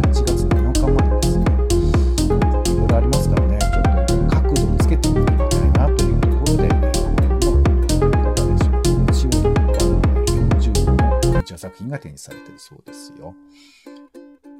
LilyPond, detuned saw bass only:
\new Staff \with { instrumentName = "Detuned saw bass" } { \clef bass \time 4/4 \key f \minor \tempo 4 = 126 r8 f,,16 f,,16 r8 f,,16 f,,16 r8 f,,16 f,,16 r8 f,,16 ees,,16 | r8 f,,16 f,,16 r8 f,,16 f,,16 r8 f,,16 f,,16 r8 f,,16 f,,16 | r8 ees,,16 ees,,16 r8 ees,,16 ees,,16 r8 ees,,16 ees,,16 r8 ees,,16 des,16 | r8 ees,,16 ees,,16 r8 ees,,16 ees,,16 r8 ees,,16 ees,,16 r8 ees,,16 des,16 |
r8 f,,16 f,,16 r8 f,,16 f,,16 r8 f,,16 f,,16 r8 f,,16 ees,,16 | r8 f,,16 f,,16 r8 f,,16 f,,16 r8 f,,16 c,16 r8 f,,16 f,,16 | }